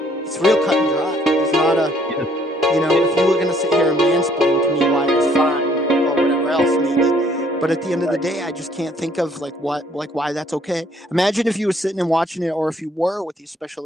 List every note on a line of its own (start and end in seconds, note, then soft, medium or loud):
0.44 0.63 D#4 medium
0.44 0.63 G4 medium
0.44 0.63 A#4 medium
0.44 0.63 C#5 loud
0.71 1.09 D#4 medium
0.71 1.09 G4 medium
0.71 1.09 A#4 medium
0.71 1.09 C#5 medium
1.26 1.53 D#4 medium
1.26 1.53 G4 medium
1.26 1.53 A#4 medium
1.26 1.53 C#5 medium
1.53 2.41 F4 medium
1.53 2.41 G#4 medium
1.53 2.41 A#4 medium
1.53 2.41 C#5 loud
2.62 2.81 F4 medium
2.62 2.82 G#4 medium
2.62 2.82 A#4 medium
2.62 2.82 C#5 medium
2.90 3.09 F4 medium
2.90 3.09 G#4 medium
2.90 3.09 A#4 medium
2.90 3.09 C#5 medium
3.17 3.55 F4 medium
3.17 3.55 G#4 medium
3.17 3.55 A#4 medium
3.17 3.55 C#5 loud
3.72 3.91 F4 medium
3.72 3.91 G#4 medium
3.72 3.91 A#4 medium
3.72 3.91 D#5 loud
3.99 4.27 F4 medium
3.99 4.27 G#4 medium
3.99 4.27 A#4 medium
3.99 4.27 C#5 medium
4.41 4.68 F4 medium
4.41 4.68 G#4 medium
4.41 4.69 A#4 medium
4.41 4.69 C#5 medium
4.81 5.00 C#4 medium
4.81 5.00 F4 medium
4.81 5.00 A#4 medium
4.81 5.00 C5 medium
5.08 5.27 C#4 medium
5.08 5.27 F4 medium
5.08 5.27 A#4 medium
5.08 5.27 D#5 medium
5.35 5.73 C#4 medium
5.35 5.73 F4 medium
5.35 5.73 A#4 medium
5.35 5.73 D#5 medium
5.90 6.09 C#4 medium
5.90 6.09 F4 medium
5.90 6.09 A#4 medium
5.90 6.09 C5 medium
6.17 6.45 C#4 medium
6.17 6.45 F4 medium
6.17 6.45 A#4 medium
6.17 6.45 C5 medium
6.59 6.86 C#4 medium
6.59 6.87 F4 medium
6.59 6.87 A#4 medium
6.59 6.87 C5 medium
6.97 10.81 C#4 medium
6.97 10.82 F4 medium
6.97 10.83 A#4 medium
7.01 10.85 C5 medium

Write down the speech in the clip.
It's real cut and dry. There's not a. Yeah. You know, if you were going to sit here and mansplain to me why it was fine or, or whatever else, maybe. But at the end of the day, I just can't think of like what, like why that's okay. Imagine if you were sitting and watching it, or if you were with your special